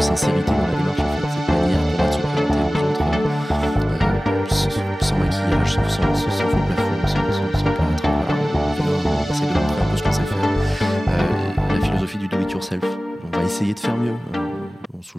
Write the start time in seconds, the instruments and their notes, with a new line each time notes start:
Already playing: slap bass D2, analog polysynth F#3 A3 D4 A4, supersaw synth D4 A4 F#5
0.22 slap bass D3, analog polysynth F#3 A3 D4 C5
0.47 slap bass D2
0.73 slap bass D3
0.98 slap bass D2
1.23 slap bass D3
1.48 slap bass D2, analog polysynth F#3 A3 D4 C5
1.73 slap bass D#2
1.98 slap bass D2, analog polysynth F#3 A3 D4 C5
2.24 slap bass D3
2.36 analog polysynth F#3 A3 D4 A4
2.49 slap bass D2
2.74 slap bass D3, analog polysynth F#3 A3 D4 A4
3.00 slap bass D2
3.12 analog polysynth F#3 A3 D4 A4
3.25 slap bass D3
3.50 slap bass D2
3.63 analog polysynth F#3 A3 D4 A4
3.75 slap bass G#1
4.00 slap bass G1, analog polysynth G3 A#3 D4 A#4, supersaw synth A#4 G5
4.26 slap bass G2, analog polysynth G3 A#3 D4 A#4
4.51 slap bass G1
4.76 slap bass G2
5.01 slap bass G1
5.27 slap bass G2
5.52 slap bass G1, analog polysynth G3 A#3 D4 A#4
5.77 slap bass G#1
6.02 slap bass G1, analog polysynth G3 A#3 D4 A#4
6.27 slap bass G2
6.40 analog polysynth G3 A#3 D4 A#4
6.53 slap bass G1
6.77 slap bass G2, analog polysynth G3 A#3 D4 A#4
7.03 slap bass G1
7.15 analog polysynth G3 A#3 D4 A#4
7.28 slap bass G2
7.53 slap bass G1
7.66 analog polysynth G3 A#3 D4 A#4
7.79 slap bass D#2
8.04 slap bass D2, analog polysynth F#3 A3 D4 A4, supersaw synth D4 A4 F#5
8.29 slap bass D3, analog polysynth F#3 A3 D4 A4
8.54 slap bass D2
8.79 slap bass D3
9.05 slap bass D2
9.30 slap bass D3
9.55 slap bass D2, analog polysynth F#3 A3 D4 C5
9.80 slap bass G#1
10.05 slap bass G1, analog polysynth G3 A3 D4 A4, supersaw synth A5
10.31 slap bass G2
10.43 analog polysynth G3 A3 D4 A4
10.56 slap bass G1
10.81 slap bass G2, analog polysynth G3 A3 D4 A4
11.06 slap bass G1
11.19 analog polysynth G3 A3 D4 F#4
11.32 slap bass G2
11.57 slap bass G1
11.69 analog polysynth G3 A3 D4 A4
11.82 slap bass G#1
12.32 analog polysynth G3 A#3 D4 A#4
12.82 analog polysynth G3 A#3 D4 A#4
13.33 analog polysynth G3 A#3 D4 A#4
13.83 analog polysynth G3 A#3 D4 A4
14.34 analog polysynth G3 A#3 D4 G4